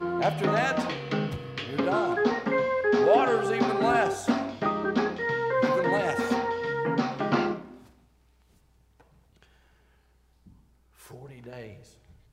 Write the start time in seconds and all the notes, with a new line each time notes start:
Already playing: F2 F4
0.22 D#2, kick, hi-hat pedal, ride
0.43 D#2 D#3 G#3 C4, ride
0.47 D#4
0.56 F2, kick, ride
0.77 snare, ride
0.89 C#2, kick, hi-hat pedal, ride
1.11 D#3 G#3 C4, ride
1.24 C2, kick
1.57 G#1, kick, hi-hat pedal, ride
1.78 A#3 C#4 G#4 C5, ride
1.91 A#1 F4, kick, open hi-hat
2.17 G#4
2.25 snare, closed hi-hat
2.30 A#4
2.45 A#1 A#3 C#4 G#4 C5, open hi-hat
2.52 C5
2.58 F1, kick, open hi-hat
2.84 G#4
2.92 snare, closed hi-hat
3.13 F1 A#3 C#4 E4, open hi-hat
3.18 G4
3.26 C2, kick, open hi-hat
3.60 snare, closed hi-hat
3.80 C2 A#3 C#4 E4, open hi-hat
3.94 G1, kick, open hi-hat
4.28 A#3 C#4 E4, snare, closed hi-hat
4.49 open hi-hat
4.61 F1 F3 G#3 D#4 G4, kick, open hi-hat
4.66 D#4
4.85 G4
4.95 G#4, snare, closed hi-hat
5.16 A#4, open hi-hat
5.28 C2, kick, open hi-hat
5.50 C5
5.62 snare, closed hi-hat
5.83 E3 A#3 C#4 A#4, open hi-hat
5.96 F#1, kick, open hi-hat
6.18 snare
6.30 snare, closed hi-hat
6.50 open hi-hat
6.63 C#2, kick, open hi-hat
6.85 E3 A#3 C#4
6.97 snare, closed hi-hat
7.18 F3 G#3 D#4 G4, open hi-hat
7.31 F2 F3 G#3 D#4 F4 G4, kick, snare, crash